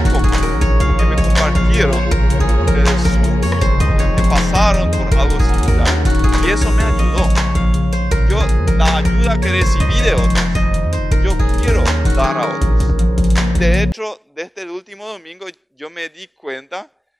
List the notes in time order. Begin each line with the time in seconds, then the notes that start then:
Already playing: D#3 F#3 A#3 C#4 D#4 F#4 G#4 A#4 C5 D#5
0.05 D#1 D#3 F#4, kick, closed hi-hat
0.10 closed hi-hat
0.15 closed hi-hat
0.19 closed hi-hat
0.23 D#1 F#3 G#4, kick, closed hi-hat
0.29 closed hi-hat
0.33 clap, closed hi-hat
0.38 closed hi-hat
0.43 A#4, open hi-hat
0.52 A#1
0.61 A#1 A#2 F4 G#4 C#5, kick, closed hi-hat
0.80 A#1 C#3 F5, closed hi-hat
0.90 A#1, kick
0.99 F3 D#5, closed hi-hat
1.17 A#1 G#3 C#5, kick, closed hi-hat
1.24 closed hi-hat
1.30 closed hi-hat
1.36 A#3, clap, closed hi-hat
1.55 A#1 A#2 F5, kick, closed hi-hat
1.74 C#3, closed hi-hat
1.93 C5, closed hi-hat
2.11 A#1 A#2 A#4, kick, closed hi-hat
2.30 C#3, closed hi-hat
2.40 A#1 G#4, kick
2.49 F3, closed hi-hat
2.58 F2
2.67 A#1 G#3 A#4, kick, closed hi-hat
2.86 A#3, clap, closed hi-hat
3.05 A#1 A#2 A#4, kick, closed hi-hat
3.24 C#3, closed hi-hat
3.42 F2 C#5, open hi-hat
3.52 cross-stick
3.61 F1 F2 F3 C4 D#4 C5, kick, closed hi-hat
3.80 C2 D#3 D#5, closed hi-hat
3.90 F1, kick
3.99 F3 C#5, closed hi-hat
4.18 F1 G#3 C5, kick, closed hi-hat
4.24 closed hi-hat
4.30 closed hi-hat
4.36 C4, clap, closed hi-hat
4.55 F1 F2 D#5, kick, closed hi-hat
4.74 D#3, closed hi-hat
4.83 F2
4.93 C5, closed hi-hat
4.97 F1
5.12 D#1 D#3 A#3 C#4 F#4 A#4, kick, closed hi-hat
5.30 F#3, closed hi-hat
5.39 D#1 G#4, kick
5.49 A#3, closed hi-hat
5.54 closed hi-hat
5.58 D#2, closed hi-hat
5.63 closed hi-hat
5.68 D#2 C#4 A#4, kick, open hi-hat
5.86 D#4, clap, closed hi-hat
6.05 D#1 D#3 F#4, kick, closed hi-hat
6.10 closed hi-hat
6.15 closed hi-hat
6.19 closed hi-hat
6.24 D#1 F#3 G#4, kick, closed hi-hat
6.29 closed hi-hat
6.33 clap, closed hi-hat
6.38 closed hi-hat
6.43 A#4, open hi-hat
6.52 A#1
6.61 A#1 A#2 C#5, kick, closed hi-hat, crash
6.80 A#1 C#3 F5, closed hi-hat
6.90 A#1, kick
6.99 F3 D#5, closed hi-hat
7.17 A#1 G#3 C#5, kick, closed hi-hat
7.24 closed hi-hat
7.30 closed hi-hat
7.36 A#3, clap, closed hi-hat
7.55 A#1 A#2 F5, kick, closed hi-hat
7.74 C#3, closed hi-hat
7.93 C5, closed hi-hat
8.11 A#1 A#2 A#4, kick, closed hi-hat
8.30 C#3, closed hi-hat
8.40 A#1 G#4, kick
8.49 F3, closed hi-hat
8.58 F2
8.67 A#1 G#3 A#4, kick, closed hi-hat
8.86 A#3, clap, closed hi-hat
9.05 A#1 A#2 A#4, kick, closed hi-hat
9.24 C#3, closed hi-hat
9.42 F2 C#5, open hi-hat
9.61 F1 F2 C5, kick, closed hi-hat
9.80 C2 D#3 D#5, closed hi-hat
9.89 F1, kick
9.99 F3 C#5, closed hi-hat
10.18 F1 G#3 C5, kick, closed hi-hat
10.24 closed hi-hat
10.30 closed hi-hat
10.36 C4, clap, closed hi-hat
10.55 F1 F2 D#5, kick, closed hi-hat
10.74 D#3, closed hi-hat
10.83 F2
10.93 C5, closed hi-hat
10.97 F1
11.11 D#1 D#3 A#4, kick, closed hi-hat
11.30 F#3, closed hi-hat
11.39 D#1 G#4, kick
11.49 A#3, closed hi-hat
11.54 closed hi-hat
11.58 D#2, closed hi-hat
11.63 closed hi-hat
11.68 D#2 C#4 A#4, kick, open hi-hat
11.86 D#4, clap, closed hi-hat
12.05 D#1 D#3 F#4, kick, closed hi-hat
12.10 closed hi-hat
12.15 closed hi-hat
12.19 closed hi-hat
12.23 F#3 G#4
12.43 A#4
12.61 A#1 A#2, kick, closed hi-hat
12.80 A#1 C#3, closed hi-hat
12.90 A#1, kick
12.99 F3, closed hi-hat
13.18 A#1 G#3, kick, closed hi-hat
13.24 closed hi-hat
13.30 closed hi-hat
13.37 A#3, clap, closed hi-hat
13.55 A#1 A#2, kick, closed hi-hat
13.74 C#3, closed hi-hat